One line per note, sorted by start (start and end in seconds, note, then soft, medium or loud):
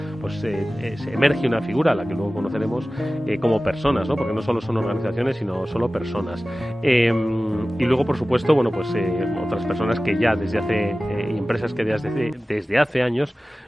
0.00 0.21 G#2 medium
0.00 1.13 D#3 medium
0.00 1.15 C4 soft
0.00 1.16 D#4 medium
0.00 0.52 A#4 medium
0.22 1.11 G#2 medium
0.54 0.68 G#4 medium
0.69 0.98 A#2 medium
1.00 1.14 C3 medium
1.14 1.59 C#3 medium
1.14 1.58 F3 medium
1.14 2.35 C4 medium
1.14 1.89 D#4 medium
1.14 2.97 F4 medium
1.59 2.50 F3 medium
1.90 2.94 D#4 medium
2.05 2.94 G#2 medium
2.37 2.94 C4 medium
2.52 2.80 D#3 medium
2.80 2.96 C#3 medium
2.97 3.41 C3 medium
2.97 3.41 D#3 medium
2.97 3.86 D#4 medium
2.97 3.86 A#4 soft
2.97 3.42 D#5 medium
3.42 3.87 D#3 medium
3.42 4.17 D#5 medium
3.88 4.32 F2 medium
3.88 4.79 C#4 soft
3.88 4.76 D#4 medium
3.88 4.77 A4 soft
4.18 4.32 C#5 medium
4.33 4.62 G#2 medium
4.62 4.77 A2 medium
4.79 5.69 A#2 medium
4.79 5.22 A#3 medium
4.79 6.00 F4 medium
4.79 5.53 G#4 medium
4.79 6.45 C#5 medium
5.23 6.14 A#3 medium
5.54 6.58 G#4 medium
5.71 6.60 F2 medium
6.00 7.53 F4 medium
6.16 6.58 A#3 medium
6.46 6.61 C#5 medium
6.60 7.50 A#2 medium
6.60 7.05 C#5 medium
7.07 7.49 A#3 medium
7.07 7.82 C#5 medium
7.52 8.42 F2 medium
7.52 7.97 A3 soft
7.52 8.41 D#4 soft
7.52 8.27 A4 soft
7.82 7.97 C5 loud
7.98 8.40 A3 medium
8.28 8.41 A4 soft
8.43 9.33 A#2 medium
8.43 8.72 G#4 loud
8.73 9.33 F4 loud
8.89 9.79 F3 medium
9.20 9.64 D#4 medium
9.33 10.23 F2 medium
9.33 10.09 F4 medium
9.65 9.73 D#4 medium
9.79 10.24 F3 medium
9.79 9.98 C#4 medium
9.99 10.07 D4 medium
10.09 10.99 D#4 medium
10.24 10.69 F2 medium
10.24 11.15 F3 medium
10.24 11.14 G#3 soft
10.56 11.00 F4 medium
10.69 10.98 F#2 medium
11.00 11.15 G#2 medium
11.00 12.06 G#4 medium
11.14 11.59 A#2 medium
11.14 12.05 F3 soft
11.14 12.06 G#3 soft
11.14 12.04 D4 soft
11.61 11.90 B2 medium
11.90 12.05 D3 medium
12.06 12.33 D#3 medium
12.06 12.33 D#4 medium
12.06 12.22 F#4 medium